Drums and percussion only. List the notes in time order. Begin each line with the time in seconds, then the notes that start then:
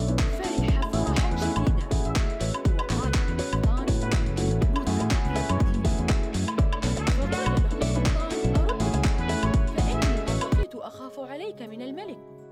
0.08 closed hi-hat
0.19 kick, clap, closed hi-hat
0.33 closed hi-hat
0.44 open hi-hat
0.58 closed hi-hat
0.68 kick, closed hi-hat
0.82 high woodblock
0.93 open hi-hat
1.07 closed hi-hat
1.17 kick, clap, closed hi-hat
1.31 closed hi-hat
1.42 open hi-hat
1.56 closed hi-hat, high woodblock
1.67 kick, closed hi-hat
1.81 closed hi-hat
1.91 kick, open hi-hat
2.05 closed hi-hat
2.16 kick, clap, closed hi-hat
2.30 closed hi-hat
2.41 open hi-hat
2.54 closed hi-hat, high woodblock
2.65 kick, closed hi-hat
2.79 high woodblock
2.90 clap, open hi-hat
3.04 closed hi-hat
3.14 kick, clap, closed hi-hat
3.28 closed hi-hat
3.39 open hi-hat
3.53 closed hi-hat, high woodblock
3.64 kick, closed hi-hat
3.77 closed hi-hat
3.88 kick, open hi-hat
4.02 closed hi-hat
4.13 kick, clap, closed hi-hat
4.26 closed hi-hat
4.37 open hi-hat
4.51 closed hi-hat
4.62 kick, closed hi-hat
4.76 high woodblock
4.87 open hi-hat
5.00 closed hi-hat
5.11 kick, clap, closed hi-hat
5.25 closed hi-hat
5.36 open hi-hat
5.49 closed hi-hat, high woodblock
5.60 kick, closed hi-hat
5.74 closed hi-hat
5.85 kick, open hi-hat
5.99 closed hi-hat
6.09 kick, clap, closed hi-hat
6.23 closed hi-hat
6.34 open hi-hat
6.48 closed hi-hat, high woodblock
6.59 kick, closed hi-hat
6.73 high woodblock
6.83 clap, open hi-hat
6.97 closed hi-hat
7.08 kick, clap, closed hi-hat
7.22 closed hi-hat
7.32 open hi-hat
7.46 closed hi-hat, high woodblock
7.57 kick, closed hi-hat
7.71 closed hi-hat
7.82 open hi-hat
7.95 closed hi-hat
8.06 kick, clap, closed hi-hat
8.20 closed hi-hat
8.31 open hi-hat
8.44 closed hi-hat
8.55 kick, closed hi-hat
8.69 high woodblock
8.80 open hi-hat
8.94 closed hi-hat
9.04 kick, clap, closed hi-hat
9.18 closed hi-hat
9.29 open hi-hat
9.43 closed hi-hat, high woodblock
9.54 kick, closed hi-hat
9.67 closed hi-hat
9.78 kick, open hi-hat
9.92 closed hi-hat
10.03 kick, clap, closed hi-hat
10.17 closed hi-hat
10.28 open hi-hat
10.41 closed hi-hat, high woodblock
10.52 kick, closed hi-hat